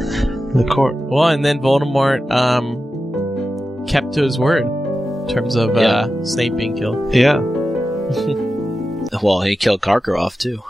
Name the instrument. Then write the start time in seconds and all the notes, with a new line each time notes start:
felt piano
Already playing: E3 A3 B3 C#4 G4
0.13 B3 C#4
0.35 A3
0.55 D3 F#4
0.78 A3 D4
1.00 A3
1.20 A3 D4
1.42 A3 D4
1.63 E3
2.05 A3 D4
2.28 A3
2.50 A3 D4
2.72 A3 D4
2.92 E3
3.14 G2 B4
3.36 B3 D4
3.57 G3
3.77 B3 D4
4.01 B3 D4
4.22 D3
4.42 D5
4.62 B3 D4
4.85 G3 C#5
5.05 B3 D4
5.28 B3 D4 B4
5.47 D3
5.68 G2 B4
5.90 B3 E4
6.10 E3
6.32 B3 E4
6.52 B3 E4
6.74 G3
6.93 G4
7.15 B3 E4
7.33 E3 A4
7.55 B3 E4 C#5
7.75 B3 E4 B4
7.94 G3
8.17 A2 A4
8.38 B3 C#4
8.58 E3
8.78 B3 C#4
9.00 B3 C#4